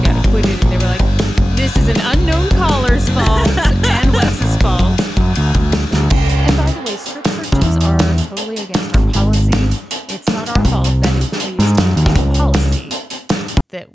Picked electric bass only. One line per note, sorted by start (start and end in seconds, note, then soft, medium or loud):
0.06 0.20 A#1 medium
0.24 0.53 G1 medium
0.63 0.91 A#1 medium
1.00 1.29 G1 medium
1.38 1.67 F#1 medium
1.76 1.90 C#2 medium
2.14 2.42 C#2 medium
2.52 2.80 F#1 medium
2.89 3.04 F#1 medium
3.07 3.22 F#1 loud
3.27 3.56 C#2 medium
3.65 3.94 F#1 medium
4.03 4.32 F#1 medium
4.41 4.55 A1 medium
4.61 4.75 B1 medium
4.79 4.94 F#2 medium
5.17 5.31 F#2 medium
5.37 5.51 D2 medium
5.54 5.83 D2 medium
5.93 6.07 D2 medium
6.11 6.69 C#2 medium
7.53 7.60 C#3 medium
7.62 8.20 E2 loud
8.94 9.09 G#1 medium
9.15 9.72 G#1 loud
10.56 10.63 G#2 medium
10.65 11.23 C2 medium
11.59 11.76 G#2 medium
11.78 11.95 F#2 medium
11.96 12.13 D#2 medium
12.16 12.73 C#2 loud
13.58 13.61 C#3 medium